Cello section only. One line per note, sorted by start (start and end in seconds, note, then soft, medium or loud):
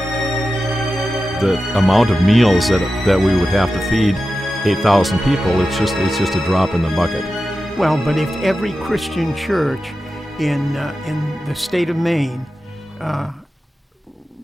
0.00 0.16 D#4 medium
0.16 1.48 G4 loud
1.47 2.34 G#4 loud
2.35 4.13 F#4 medium
4.13 5.00 E4 medium
5.02 6.85 A#4 loud
6.84 8.70 G#4 medium
8.71 9.18 G4 medium
9.19 9.67 A#4 medium
9.69 12.10 B4 medium
12.61 13.30 G#2 medium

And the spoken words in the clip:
the amount of meals that that we would have to feed eight thousand people, it's just it's just a drop in the bucket. Well, but if every Christian church in uh, in the state of Maine uh,